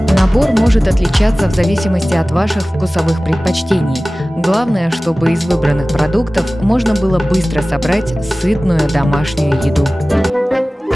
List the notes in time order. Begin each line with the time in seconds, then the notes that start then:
Already playing: D2 D4 A4 E5 F5
0.08 D5, closed hi-hat, mid tom, djembe slap, high conga, djembe bass, cabasa
0.17 kick, cross-stick, clap, closed hi-hat, cabasa
0.32 D2 D3, djembe slap, high conga, cabasa
0.42 E5, djembe tone, high conga, low conga, cabasa
0.56 D2 E3 E5, cross-stick, closed hi-hat, djembe slap, cabasa
0.66 E3, kick, closed hi-hat, high tom, cabasa
0.80 E3, mid tom, high tom, low conga, cabasa
0.90 C2, kick, high tom, djembe tone, high conga, low conga, cabasa
1.04 B2, cross-stick, closed hi-hat, mid tom, cabasa
1.14 kick, clap, closed hi-hat, mid tom, cabasa
1.29 A3, mid tom, cabasa
1.39 D1 D4, cross-stick, mid tom, high conga, cabasa
1.53 closed hi-hat, mid tom, djembe tone, cabasa
1.63 E2 E3 G3 E4 D5 E5 G5 B5, closed hi-hat
1.78 E3, cross-stick
2.02 B3, closed hi-hat, mid tom
2.12 cross-stick, closed hi-hat
2.26 B2
2.36 A3
2.50 cross-stick, closed hi-hat
2.60 closed hi-hat
2.74 D3
2.98 E3, cross-stick, closed hi-hat
3.08 E3, closed hi-hat
3.23 E3
3.33 cross-stick, mid tom
3.47 B3, closed hi-hat
3.57 closed hi-hat
3.71 B2, cross-stick
3.81 A3
3.95 closed hi-hat
4.05 cross-stick, closed hi-hat
4.20 D3
4.44 E3, cross-stick, closed hi-hat
4.53 E3, closed hi-hat
4.68 E3, mid tom
4.92 B3, cross-stick, closed hi-hat
5.02 closed hi-hat
5.16 B2, mid tom
5.26 A3, cross-stick
5.41 closed hi-hat
5.50 A1 A3 E4 G4 C5, closed hi-hat
5.65 D3, cross-stick
5.89 E3, closed hi-hat, mid tom
5.99 E3, cross-stick, closed hi-hat
6.13 E3
6.37 B3, cross-stick, closed hi-hat
6.47 closed hi-hat
6.62 B2
6.71 A3
6.86 cross-stick, closed hi-hat
6.96 closed hi-hat
7.10 D3
7.20 cross-stick, mid tom
7.34 E3, closed hi-hat
7.44 E3 A4, closed hi-hat
7.58 E3, cross-stick
7.82 B3, closed hi-hat
7.92 cross-stick, closed hi-hat
8.06 B2
8.16 A3
8.31 cross-stick, closed hi-hat
8.41 closed hi-hat
8.55 D3, mid tom
8.79 E4, cross-stick, closed hi-hat
8.89 E3, closed hi-hat
9.03 G3, mid tom
9.13 cross-stick
9.27 E4, closed hi-hat
9.37 E2 G3 E4 B4 D5 E5 G5, closed hi-hat, cabasa
9.52 B2, cross-stick
9.61 A3, djembe tone, cabasa
9.76 closed hi-hat, mid tom, djembe slap, djembe bass, cabasa
9.86 cross-stick, closed hi-hat, cabasa
10.00 D3, cabasa
10.10 E5, djembe tone, cabasa
10.24 E3, cross-stick, closed hi-hat, djembe slap, cabasa